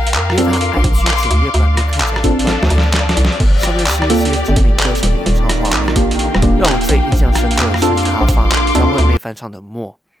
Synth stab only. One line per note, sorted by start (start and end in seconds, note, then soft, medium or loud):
0.38 0.47 C4 medium
0.38 0.47 D4 medium
0.38 0.47 F4 medium
0.38 0.47 A4 medium
2.24 2.33 C4 medium
2.24 2.33 D4 medium
2.24 2.33 F4 medium
2.24 2.33 A4 medium
4.10 4.19 A#3 medium
4.10 4.19 C4 medium
4.10 4.19 F4 medium
4.10 4.19 A4 medium
5.96 6.05 A#3 medium
5.96 6.05 D4 medium
5.96 6.05 F4 medium
5.96 6.05 G4 medium
6.42 6.51 A#3 medium
6.42 6.51 D4 medium
6.42 6.51 F4 medium
6.42 6.51 G4 medium
7.82 7.91 C4 medium
7.82 7.91 D4 medium
7.82 7.91 F4 medium
7.82 7.91 A4 medium
8.75 8.89 C4 medium
8.75 8.89 D4 medium
8.75 8.89 F4 medium
8.75 8.89 A4 medium